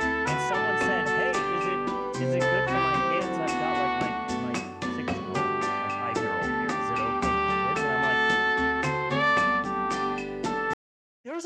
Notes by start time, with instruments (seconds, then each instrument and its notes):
Already playing: flugelhorn E4, trumpet A4
0.00 upright bass D2, steel-string acoustic guitar A3 C4 E4, cuban tres A4, high bongo, high conga, maracas
0.25 flugelhorn F#4, trumpet B4, muted steel-string acoustic guitar stroke, high bongo, high conga, low conga, claves, maracas
0.53 upright bass A1, steel-string acoustic guitar A3 D4 F#4, flugelhorn F#4, trumpet A4, cuban tres D5, high bongo, high conga, maracas
0.80 upright bass G1, steel-string acoustic guitar D3 A3 D4 F#4, cuban tres F#4, high bongo, low bongo, high conga, claves, maracas
1.06 flugelhorn F#4, trumpet A4, high conga, maracas
1.33 steel-string acoustic guitar B2 D3 G3 B3 G4, flugelhorn D4, cuban tres D4, trumpet G4, high bongo, high conga, maracas
1.61 high conga, claves, maracas
1.87 steel-string acoustic guitar D3 G3 B3 G4, cuban tres B4, high bongo, high conga, maracas
2.14 upright bass C2, steel-string acoustic guitar D3 G3 B3 G4, cuban tres C5, high bongo, maracas
2.40 flugelhorn E4, trumpet A4, muted steel-string acoustic guitar stroke, high bongo, high conga, maracas
2.67 steel-string acoustic guitar E3 G3 C4 E4, cuban tres E4, flugelhorn E4, trumpet G4, high bongo, high conga, claves, maracas
2.94 upright bass D2, steel-string acoustic guitar E3 G3 C4 E4, cuban tres C5, high bongo, low bongo, high conga, maracas
3.20 flugelhorn D4, trumpet F#4, cuban tres A4, high bongo, high conga, maracas
3.47 steel-string acoustic guitar D3 A3 B3 F#4, high bongo, high conga, claves, maracas
3.74 cuban tres F#4, high bongo, high conga, maracas
4.01 steel-string acoustic guitar D3 A3 B3 F#4, high bongo, high conga, maracas
4.28 upright bass F#2, steel-string acoustic guitar A3 B3 F#4, cuban tres A4, high bongo, high conga, maracas
4.54 muted steel-string acoustic guitar stroke, high bongo, high conga, claves, maracas
4.81 steel-string acoustic guitar A3 B3 F#4, cuban tres D5, high bongo, high conga, maracas
5.08 upright bass G2, steel-string acoustic guitar D3 A3 B3 F#4, cuban tres F#4, high bongo, low bongo, claves, maracas
5.35 flugelhorn D4, trumpet G4, low conga, maracas
5.61 steel-string acoustic guitar D3 G3 B3 G4, cuban tres D4, high bongo, high conga, maracas
5.89 high conga, claves, maracas
6.15 steel-string acoustic guitar D3 G3 B3 G4, flugelhorn D4, cuban tres A4, trumpet A4, high bongo, high conga, maracas
6.41 upright bass D2, steel-string acoustic guitar G3 B3 G4, high conga, maracas
6.69 flugelhorn D4, cuban tres D4, trumpet G4, muted steel-string acoustic guitar stroke, high bongo, high conga, maracas
6.95 steel-string acoustic guitar G3 B3 G4, cuban tres G4, high conga, claves, maracas
7.22 upright bass D2, steel-string acoustic guitar D3 G3 B3 G4, flugelhorn D4, trumpet G4, high bongo, low bongo, high conga, maracas
7.48 cuban tres A4, high conga, maracas
7.75 steel-string acoustic guitar D3 A3 C4 F#4, flugelhorn F#4, trumpet A4, high bongo, high conga, claves, maracas
8.02 cuban tres D4, high conga, maracas
8.30 steel-string acoustic guitar D3 A3 C4 F#4, high bongo, high conga, maracas
8.56 upright bass D2, steel-string acoustic guitar A3 C4 F#4, cuban tres F#4, high bongo, high conga, maracas
8.83 flugelhorn A4, trumpet C5, muted steel-string acoustic guitar stroke, high bongo, high conga, low conga, claves, maracas
9.10 steel-string acoustic guitar A3 C4 F#4, flugelhorn A4, cuban tres D5, trumpet D5, high bongo, high conga, low conga, maracas
9.36 upright bass G1, steel-string acoustic guitar D3 A3 C4 F#4, cuban tres A4, high bongo, low bongo, high conga, claves, maracas
9.64 flugelhorn D4, trumpet G4, high bongo, high conga, maracas
9.90 steel-string acoustic guitar D3 G3 B3 G4, cuban tres D4, high bongo, high conga, maracas
10.18 high conga, claves, maracas
10.43 steel-string acoustic guitar D3 G3 B3 G4, flugelhorn D4, cuban tres A4, trumpet A4, high bongo, high conga, maracas
10.70 steel-string acoustic guitar G4, maracas